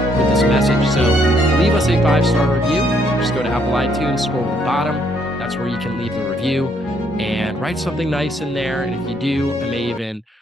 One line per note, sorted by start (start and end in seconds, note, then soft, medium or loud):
0.00 0.16 B2 medium
0.00 0.99 G#3 medium
0.00 0.68 D#4 medium
0.00 0.92 D#4 loud
0.00 0.16 F#4 medium
0.00 0.13 B4 loud
0.12 0.82 C#2 loud
0.12 0.83 C#2 loud
0.12 0.82 C#3 loud
0.12 0.98 C#3 medium
0.12 0.54 A#3 loud
0.12 0.53 A#4 loud
0.12 0.54 A#5 loud
0.40 0.48 B3 medium
0.40 0.51 D#4 medium
0.40 0.49 F4 medium
0.40 0.51 F5 medium
0.40 0.46 B6 medium
0.54 0.69 G#3 loud
0.54 0.68 G#4 loud
0.54 0.69 G#5 loud
0.68 0.82 F#3 loud
0.68 0.76 B3 medium
0.68 1.51 D#4 medium
0.68 0.79 D#4 medium
0.68 0.76 F4 medium
0.68 0.99 F4 medium
0.68 0.82 F#4 loud
0.68 0.78 F5 medium
0.68 0.82 F#5 loud
0.68 0.74 B6 medium
0.82 0.96 C#4 loud
0.82 0.96 C#5 loud
0.82 0.96 C#6 loud
0.95 1.65 D#2 loud
0.95 1.66 D#2 loud
0.95 1.65 D#3 loud
0.95 2.65 D#3 medium
0.95 2.59 C#4 loud
0.95 1.37 F#4 loud
0.95 1.37 F#5 loud
0.95 1.36 F#6 loud
1.23 1.31 A#3 medium
1.23 2.65 C#4 medium
1.23 1.34 C#4 medium
1.23 1.31 D#4 medium
1.23 1.34 D#5 medium
1.23 1.30 A#6 medium
1.37 1.44 F4 loud
1.37 1.51 F5 loud
1.37 1.51 F6 loud
1.50 1.58 A#3 medium
1.50 1.62 C#4 medium
1.50 1.59 D#4 medium
1.50 2.34 D#4 medium
1.50 1.58 D#4 loud
1.50 1.66 D#5 loud
1.50 1.62 D#5 medium
1.50 1.65 D#6 loud
1.50 1.57 A#6 medium
1.64 1.73 A#3 medium
1.64 1.79 A#4 medium
1.64 1.78 A#5 loud
1.78 2.49 A#1 loud
1.78 2.49 A#2 loud
1.78 1.94 F#3 medium
1.78 1.93 F#4 loud
1.78 2.65 C#5 medium
1.78 1.92 F#5 loud
1.92 2.01 G#3 medium
1.92 1.99 G#4 medium
1.92 1.98 G#5 loud
2.06 2.14 A#3 medium
2.06 2.15 B3 medium
2.06 2.16 C#4 medium
2.06 2.14 D#4 medium
2.06 2.65 A#4 medium
2.06 2.13 B4 medium
2.06 2.17 D#5 medium
2.06 2.13 B5 loud
2.06 2.13 A#6 medium
2.21 2.29 A#3 medium
2.21 2.35 A#4 medium
2.21 2.26 A#5 loud
2.34 2.42 A#3 medium
2.34 2.45 C#4 medium
2.34 2.49 C#4 loud
2.34 2.42 D#4 medium
2.34 3.17 D#4 medium
2.34 2.42 C#5 medium
2.34 2.45 D#5 medium
2.34 2.43 C#6 loud
2.34 2.42 A#6 medium
2.61 3.43 B1 medium
2.61 3.49 B1 medium
2.61 3.42 B2 medium
2.61 3.49 B2 medium
2.61 3.42 G#3 medium
2.61 3.42 D#4 medium
2.61 3.45 D#4 medium
2.61 3.04 D#5 loud
2.61 3.03 D#6 loud
2.66 3.05 D#4 loud
2.90 3.00 B3 medium
2.90 3.17 B3 medium
2.90 3.01 D#5 medium
2.90 2.97 G#6 medium
3.05 3.13 C#4 medium
3.05 3.10 C#5 medium
3.05 3.11 C#6 medium
3.18 3.73 B3 medium
3.18 3.29 B3 medium
3.18 3.33 B3 medium
3.18 4.02 D#4 medium
3.18 3.26 B4 medium
3.18 3.28 D#5 medium
3.18 3.46 B5 medium
3.18 3.25 G#6 medium
3.45 4.32 C#2 medium
3.45 4.33 C#3 medium
3.45 4.31 C#3 medium
3.45 4.31 F3 medium
3.45 3.60 A#3 medium
3.45 4.29 D#4 medium
3.45 4.32 F4 medium
3.45 3.55 A#4 medium
3.45 3.74 A#5 medium
3.74 3.83 G#3 medium
3.74 3.85 B3 medium
3.74 4.01 B3 medium
3.74 3.80 G#4 medium
3.74 3.85 D#5 medium
3.74 3.80 G#5 medium
3.74 3.81 F6 medium
3.88 4.03 F#3 medium
3.88 3.94 F#4 medium
3.88 3.95 F#5 medium
4.02 4.32 G#3 medium
4.02 4.13 B3 medium
4.02 4.34 D#4 soft
4.02 4.30 G#4 medium
4.02 4.13 D#5 medium
4.02 4.12 G#5 medium
4.02 4.10 F6 medium
4.30 5.78 F#1 medium
4.30 6.00 F#2 medium
4.30 5.15 F#2 medium
4.30 5.77 F#3 medium
4.30 5.15 A#3 medium
4.30 5.77 C#4 medium
4.30 5.58 F#4 medium
4.30 5.14 A#4 medium
4.30 5.14 A#5 medium
4.59 6.28 F#3 soft
4.59 4.70 A#3 soft
4.59 4.70 C#5 medium
4.59 4.65 F#6 soft
4.88 4.98 A#3 soft
4.88 5.72 A#3 soft
4.88 4.99 C#5 soft
4.88 4.95 F#6 soft
5.15 5.24 F#3 medium
5.15 5.42 F#4 medium
5.15 6.83 F#4 soft
5.15 5.60 D#5 medium
5.44 5.50 G#3 soft
5.44 5.55 A#3 soft
5.44 7.11 C#4 soft
5.44 5.50 G#4 medium
5.44 5.51 F#6 soft
5.58 5.73 A#3 medium
5.58 5.64 A#4 medium
5.58 5.72 C#5 medium
5.72 5.83 A#3 soft
5.72 6.55 A#3 soft
5.72 6.01 B3 soft
5.72 6.00 B4 medium
5.72 6.00 B4 soft
5.72 5.78 F#6 soft
6.01 6.68 F#1 medium
6.01 6.68 F#2 medium
6.01 7.70 F#2 medium
6.01 7.63 A#3 medium
6.01 6.42 C#4 medium
6.01 9.29 F#4 medium
6.01 6.42 C#5 medium
6.29 9.35 F#3 soft
6.43 6.49 B3 medium
6.43 6.49 B4 medium
6.56 6.77 A#3 medium
6.56 7.39 A#3 soft
6.56 6.65 A#3 medium
6.56 6.77 F#4 medium
6.56 6.84 A#4 medium
6.56 6.77 F#5 soft
6.84 7.51 C#2 medium
6.84 6.98 G#3 medium
6.84 8.77 F#4 soft
6.84 6.98 G#4 medium
6.98 7.04 A#3 medium
6.98 7.05 A#4 medium
7.12 7.18 G#3 medium
7.12 8.22 C#4 soft
7.12 7.26 G#4 medium
7.26 7.40 F#3 medium
7.26 7.33 F#4 medium
7.40 7.54 F3 medium
7.40 7.94 A#3 soft
7.40 7.61 A#3 soft
7.40 7.46 F4 medium
7.40 7.60 F#4 medium
7.40 7.60 F#5 medium
7.53 7.59 C#3 medium
7.53 7.61 C#4 medium
7.68 8.34 D#2 medium
7.68 9.35 D#3 medium
7.68 8.08 D#3 medium
7.68 9.98 C#4 medium
7.68 8.09 D#4 medium
7.95 9.35 A#3 soft
8.09 8.14 F3 medium
8.09 8.23 F4 medium
8.22 8.29 F#3 medium
8.22 8.43 A#3 medium
8.22 9.05 C#4 soft
8.22 8.43 F#4 medium
8.22 8.30 F#4 medium
8.22 8.43 C#5 soft
8.37 8.43 G#3 medium
8.37 8.51 G#4 medium
8.51 9.17 A#1 medium
8.51 8.91 F#3 medium
8.51 8.91 F#4 medium
8.51 9.36 A#4 soft
8.78 9.35 F#4 soft
8.92 8.97 A#3 medium
8.92 8.98 A#4 medium
9.05 9.26 A#3 medium
9.05 9.33 B3 medium
9.05 9.60 C#4 soft
9.05 9.26 F#4 soft
9.05 9.14 B4 medium
9.05 9.26 C#5 medium
9.33 9.98 F1 medium
9.33 9.98 F2 medium
9.33 9.98 F3 medium
9.33 9.74 C#4 medium
9.33 9.98 G#4 medium
9.33 9.74 C#5 medium
9.61 9.98 C#4 soft
9.74 9.88 B3 medium
9.74 9.89 B4 medium
9.88 9.98 G#3 medium
9.88 9.98 G#3 soft
9.88 9.98 A#3 medium
9.88 9.98 G#4 medium
9.88 9.97 A#4 medium
9.88 9.98 C#5 soft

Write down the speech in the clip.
with this message. So, leave us a five star review. Just go to Apple iTunes, scroll to the bottom. That's where you can leave the review and write something nice in there. And if you do, I may even